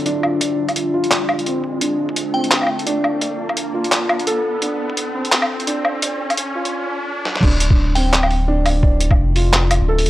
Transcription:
Already playing: C4 D4 F4 A4 E5, riser
0.06 D4, closed hi-hat
0.23 low woodblock
0.41 D5, kick, closed hi-hat
0.68 kick, closed hi-hat, low woodblock
0.76 closed hi-hat
0.94 F4
1.04 closed hi-hat
1.11 clap, closed hi-hat
1.29 low woodblock
1.39 closed hi-hat
1.46 C4, closed hi-hat
1.64 kick
1.81 D4 A5, kick, closed hi-hat
2.09 kick
2.16 closed hi-hat
2.34 C4 G5
2.44 closed hi-hat
2.51 clap, closed hi-hat
2.62 low woodblock
2.63 low woodblock
2.67 low woodblock
2.79 closed hi-hat
2.86 D4, closed hi-hat
3.04 low woodblock
3.21 D5, kick, closed hi-hat
3.49 kick, low woodblock
3.57 closed hi-hat
3.74 F4
3.84 closed hi-hat
3.92 clap, closed hi-hat
4.09 low woodblock
4.19 closed hi-hat
4.27 A4, closed hi-hat
4.62 D4, kick, closed hi-hat
4.90 kick
4.97 closed hi-hat
5.15 C4
5.25 closed hi-hat
5.32 clap, closed hi-hat
5.42 low woodblock
5.60 closed hi-hat
5.67 D4, closed hi-hat
5.85 low woodblock
6.02 D5, kick, closed hi-hat
6.30 kick, closed hi-hat, low woodblock
6.37 closed hi-hat
6.55 F4
6.65 closed hi-hat
7.25 snare
7.36 snare
7.43 D1 D4 F4 E5, kick, crash
7.60 closed hi-hat
7.70 kick
7.95 C4 G5, open hi-hat
8.13 clap, closed hi-hat
8.23 low woodblock
8.31 open hi-hat
8.48 D4
8.66 open hi-hat, low woodblock
8.83 D1 D5, kick
9.01 closed hi-hat
9.11 kick, low woodblock
9.18 F1
9.36 F4, open hi-hat
9.53 clap, closed hi-hat
9.71 closed hi-hat, low woodblock
9.81 D1
9.88 A4
9.99 open hi-hat
10.06 closed hi-hat

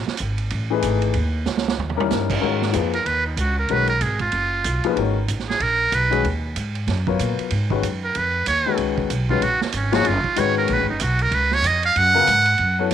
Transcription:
0.07 muted upright bass stroke, snare
0.17 G#1, hi-hat pedal, ride
0.38 ride
0.50 A1, ride
0.70 E3 A3 D#4 G#4 B4
0.82 G#1, hi-hat pedal, ride
1.02 ride
1.14 D#2, ride
1.45 C#2, snare, hi-hat pedal
1.57 snare
1.68 snare
1.78 D#2, floor tom
1.90 floor tom
1.96 G3 C#4 D#4 E4 A#4, floor tom
2.10 G2, snare, hi-hat pedal
2.30 kick, crash
2.40 G#2 D#3 G#3 C#4 F#4 A#4
2.62 snare
2.73 F2 F3 A#3 D#4 G#4 B4, hi-hat pedal, ride
2.93 A#4, ride
3.06 D#2 B4, ride
3.27 D#4
3.37 C#2 F#4, hi-hat pedal, ride
3.59 A#4
3.68 B1 D#3 G#3 C#4 F#4 A#4 B4, ride
3.87 A#4, ride
4.01 G#1 G#4, hi-hat pedal, ride
4.19 F4, kick, ride
4.32 F#1, ride
4.64 B1, hi-hat pedal, ride
4.84 F3 A#3 D#4 G#4 B4, muted upright bass stroke, ride
4.96 G#1 D#3 G#3 C#4 F#4 A#4, ride
5.28 A1, hi-hat pedal, ride
5.39 snare
5.49 G#4, snare
5.60 A#1 A#4, ride
5.92 B1 B4, hi-hat pedal, ride
6.10 D#3 G#3 C#4 F#4 G#4, ride
6.24 D#2, ride
6.56 G#2, hi-hat pedal, ride
6.75 ride
6.87 F#2, snare, ride
7.07 F#3 B3 F4 A#4 C#5, kick
7.19 A#2, hi-hat pedal, ride
7.39 muted upright bass stroke, ride
7.50 G#2, ride
7.70 D#3 G#3 C#4 F#4 B4, kick
7.82 F#2, hi-hat pedal, ride
8.04 A#4
8.15 F2 B4, ride
8.46 D#2 C#5, hi-hat pedal, ride
8.66 D#3 G#3 C#4 F#4 B4
8.77 C#2, ride
8.98 kick
9.10 B1, hi-hat pedal, ride
9.29 D#3 G#3 C#4 F4 F#4 B4, kick
9.42 A#1 F#4, ride
9.61 A#3, muted upright bass stroke, snare
9.72 G#1 C#4, hi-hat pedal, ride
9.92 F3 A#3 D#4 F#4 G#4 C#5, snare, ride
10.05 F#1 F4, ride
10.24 muted upright bass stroke, kick
10.36 G#1 D#3 G#3 C#4 F#4 B4 C#5, hi-hat pedal, ride
10.58 A#4
10.68 A#1, ride
10.73 B4
10.80 G#1
10.90 F#1 D#4
11.00 B1 F#4, hi-hat pedal, ride
11.19 A#4, ride
11.31 C#2 B4, ride
11.51 C#5, snare
11.62 F2, hi-hat pedal, ride
11.67 D#5
11.83 F5, ride
11.96 F#2 F#5, ride
12.14 C#3 F#3 B3 F4 A#4
12.27 G#2, hi-hat pedal, ride
12.46 ride
12.58 F#2, ride
12.79 F#3 B3 E4 A4 C#5

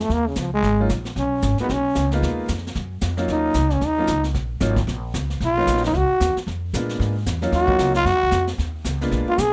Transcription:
0.02 A3
0.09 D#2, brush sweep, kick, snare
0.13 A#3
0.27 C#3
0.35 C#2 F3, kick, snare, hi-hat pedal
0.54 G#3
0.63 G#1, brush sweep, kick, snare
0.80 F#3 A#3 C#4 D#4 F4
0.89 A#1, kick, snare, hi-hat pedal
1.05 snare
1.16 B1 C#4, brush sweep, kick, snare
1.42 G#1, kick, snare, hi-hat pedal
1.58 G#3 A#3 B3 D#4 F#4, muted upright bass stroke, snare
1.69 B1 C#4, brush sweep, kick, snare
1.95 C#2, kick, snare, hi-hat pedal
2.11 G#3 A#3 B3 D#4 F4, snare
2.22 D#2, brush sweep, kick, snare
2.48 F2, kick, snare, hi-hat pedal
2.58 snare
2.67 snare
2.75 F#2, brush sweep, kick, snare
3.01 F2, kick, snare, hi-hat pedal
3.17 F#3 A#3 C#4 D#4 F4, snare
3.28 D#2 D#4, brush sweep, kick, snare
3.54 C#2, kick, snare, hi-hat pedal
3.70 C#4, snare
3.81 D#2, brush sweep, kick, snare
3.86 D#4
3.98 F#3 A#3 C#4 D#4 F4
4.07 C#2, kick, snare, hi-hat pedal
4.24 snare
4.34 A#1, brush sweep, kick, snare
4.60 G#1 F#3 A#3 C#4 D#4 F4, kick, snare, hi-hat pedal
4.76 kick, snare
4.87 A#1, brush sweep, kick, snare
5.14 C#2, kick, snare, hi-hat pedal
5.30 snare
5.40 B1, brush sweep, kick, snare
5.45 F4
5.57 F#3 A#3 B3 C#4 D#4
5.67 A#1, kick, snare, hi-hat pedal
5.77 snare
5.84 snare
5.85 D#4, snare
5.94 C#2 F#4, brush sweep, kick, snare
6.10 muted upright bass stroke
6.20 D#2, kick, snare, hi-hat pedal
6.36 muted upright bass stroke, snare
6.47 F2, brush sweep, kick, snare
6.73 A#2 G#3 A#3 B3 D4 F4, kick, snare, hi-hat pedal
6.89 snare
7.00 G#2, brush sweep, kick, snare
7.26 E2, kick, snare, hi-hat pedal
7.42 F#3 A#3 C#4 D#4 F4, snare
7.52 D#2 F#4, brush sweep, kick, snare
7.67 F#3 A#3 C#4 D#4 F4, kick
7.78 C#2, kick, snare, hi-hat pedal
7.94 F4, snare
8.05 F#2 F#4, brush sweep, kick, snare
8.13 D#2
8.23 C#2
8.31 F2, kick, snare, hi-hat pedal
8.47 snare
8.58 D#2, brush sweep, kick, snare
8.85 C#2, kick, snare, hi-hat pedal
9.01 G#3 A#3 B3 D4 F4, snare
9.11 A#1, brush sweep, kick, snare
9.27 F4, muted upright bass stroke
9.38 B1 G#4, kick, snare, hi-hat pedal

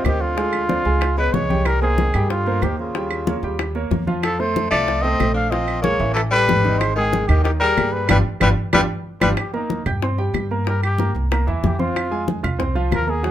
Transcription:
0.04 D2 D#3 C4 G4 C5 D#5, high bongo, low bongo, high conga, claves
0.21 D3 F4, high conga
0.37 G#3 G#4 G#5, high bongo, high conga
0.53 high bongo, high conga, claves
0.69 C4 C5 D5, high bongo, high conga
0.85 C#2 G#3 G#4 G#5, high bongo, high conga
1.01 high bongo, high conga, claves
1.17 G#3 B3 B4 C#5, high bongo, high conga
1.33 C2 G#3 C#5, high bongo, low bongo, high conga
1.50 G3 G4 G5, high conga
1.65 G3 A#4, high bongo, high conga, claves
1.82 D#3 A#3 G#4 A#4 C5, high bongo, high conga
1.98 high bongo, high conga
2.14 G2 G3 G4 G5, high bongo, high conga, claves
2.30 D3 F4, high bongo, high conga
2.46 A#3 A#4 C5, high bongo, high conga
2.62 D#2 D#3 A#3 G4 A#4 C5, high bongo, low bongo, high conga, claves
2.79 C#3 F4, high conga
2.95 G3 G4 G5, high bongo, high conga
3.11 high bongo, high conga, claves
3.27 A#3 A#4 C#5, high bongo, high conga
3.43 D#2 G3 G4 G5, high bongo, high conga
3.59 high bongo, high conga, claves
3.75 A#3 A#4 C#5, high bongo, high conga
3.91 F2, high bongo, low bongo, high conga
4.07 F3 F4 F5, high conga
4.23 F3 A4, high bongo, high conga, claves
4.39 A3 A4 C5, high bongo, high conga
4.56 high bongo, high conga
4.71 C2 F3 A3 F4 D5 F5, high bongo, high conga, claves
4.88 high bongo, high conga
5.01 A3 C4 A4 C5 D#5, high bongo, high conga
5.20 A#1 A3 A4 C5, high bongo, low bongo, high conga, claves
5.34 D4 F5, high conga
5.50 F3 C4 F4 D#5 F5, high bongo, high conga
5.68 high bongo, high conga, claves
5.82 G#3 A#3 G#4 A#4 C#5, high bongo, high conga
5.99 A1 E3 E4 E5, high bongo, high conga
6.14 E3 A4, high bongo, high conga, claves
6.31 G3 G4 A4 B4, high bongo, high conga
6.48 G#1, high bongo, low bongo, high conga
6.64 D#3 D#4 D#5, high conga
6.78 G#3 C5, high bongo, high conga, claves
6.95 D#3 G#3 G#4 G5, high bongo, high conga
7.13 high bongo, high conga
7.27 D#2 D#3 D#4 G4 D#5, high bongo, high conga, claves
7.44 D#3 G4, high bongo, high conga
7.60 G3 G4 G#4 A#4, high bongo, high conga
7.77 G2 A#3 G4 G#4, high bongo, low bongo, high conga, claves
7.92 G3 B4, high conga
8.09 G1 G3 D4 F4 G4 B4, high bongo, high conga, claves
8.40 G1 G3 D4 F4 G4 B4, high bongo, high conga, claves
8.73 G1 G3 D4 F4 G4 B4, high bongo, high conga, claves
9.21 G1 G3 D4 F4 G4 B4, high bongo, high conga, claves
9.37 G4, high bongo, high conga, claves
9.53 A#3 D#4 A#4 A#5, high bongo, high conga
9.70 high bongo, high conga
9.86 G2 G4 G5 G6, high bongo, high conga, low conga, claves
10.02 C4 C5 C6, high bongo, high conga
10.18 G3 G4 G5, high bongo, high conga
10.34 G2, high bongo, low bongo, high conga, claves
10.51 A#3 A#4 A#5, high conga
10.66 G3 G4 A#4 G5, high bongo, high conga
10.83 G4, high bongo, high conga, claves
10.98 A#3 A#4 A#5, high bongo, high conga
11.15 C2, high bongo, high conga
11.31 A#3 A#4 A#5, high bongo, high conga, claves
11.47 E2 E3 E4 E5, high bongo, high conga
11.63 F2 G4, high bongo, low bongo, high conga
11.79 C4 F4 C5 C6, high conga
11.96 high bongo, high conga, claves
12.11 G#3 G#4 G#5, high bongo, high conga
12.28 high bongo, high conga
12.43 C2 F4 F5 F6, high bongo, high conga, low conga, claves
12.58 C4 C5 C6, high bongo, high conga, low conga
12.75 F3 F4 F5, high bongo, high conga
12.91 D#2 A#4, high bongo, low bongo, high conga, claves
13.07 A#3 G#4 A#4 A#5, high conga
13.23 F#3 F#4 F#5, high bongo, high conga

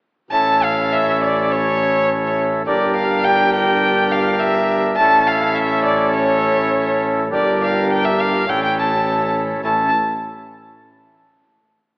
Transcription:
0.31 A1 C#4 E4 A4 A5
0.63 F5
0.92 E5
1.23 D5
1.51 C#5
2.65 G1 D4 G4 A#4 D5
2.95 F5
3.24 G5
3.54 G5
4.11 F5
4.39 E5
4.96 A1 C#4 A5
5.00 E4 A4
5.27 F5
5.55 E5
5.84 D5
6.15 C#5
7.31 G1 D4 G4 A#4 D5
7.63 F5
7.92 G5
8.04 E5
8.20 F5
8.46 A1 C#4 E4 A4 G5
8.63 G5
8.78 A5
9.62 A1 C#4 E4 A4 A5

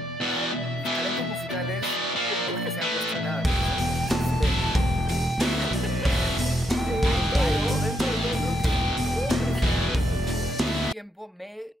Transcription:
Already playing: E2 B2 D5
0.20 E2 B2 E3
0.52 E2 B2 E5
0.85 E2 B2 E3 E5
1.18 E2 B2
1.49 E2 B2 D5
1.83 E2 B2 E3
2.15 A#2 F3 A#3 D5
2.48 A#2 F3
2.81 A2 E3 A3 B4
3.12 A2 E3 E5
3.45 E1 E2 B2 E3 G5, kick, open hi-hat
3.77 E1 E2 B2, open hi-hat
4.10 E1 E2 B2 A5, snare, open hi-hat
4.43 E1 E2 B2 E3, kick, open hi-hat
4.74 E1 E2 B2 G5, kick, open hi-hat
5.09 E2 B2 G5, open hi-hat
5.38 D2 E2 B2 E3, snare, open hi-hat
5.43 E5
5.58 snare
5.71 B1 E2 B2, open hi-hat
5.75 D5
6.05 E1 E2 B2 E3 E5, kick, open hi-hat
6.37 E1 E2 B2 E5, open hi-hat
6.68 E1 E2 B2 G5, snare, open hi-hat
7.03 E1 E2 B2 E3, kick, open hi-hat
7.35 G1 G2 D3 G3, kick, open hi-hat
7.68 G2 D3, open hi-hat
7.99 A1 A2 E3 A3, snare, open hi-hat
8.31 E1 A2 E3 G5, open hi-hat
8.64 E1 E2 B2 E3 G5, kick, open hi-hat
8.97 E1 E2 B2, open hi-hat
9.29 E1 E2 B2 E5, snare, open hi-hat
9.62 E1 E2 B2 E3, kick, open hi-hat
9.71 D5
9.89 B4
9.94 E1 E2 B2 D5, kick, open hi-hat
10.27 E2 B2, open hi-hat
10.31 D5
10.59 D2 E2 B2 E3 E5, snare, open hi-hat
10.76 snare

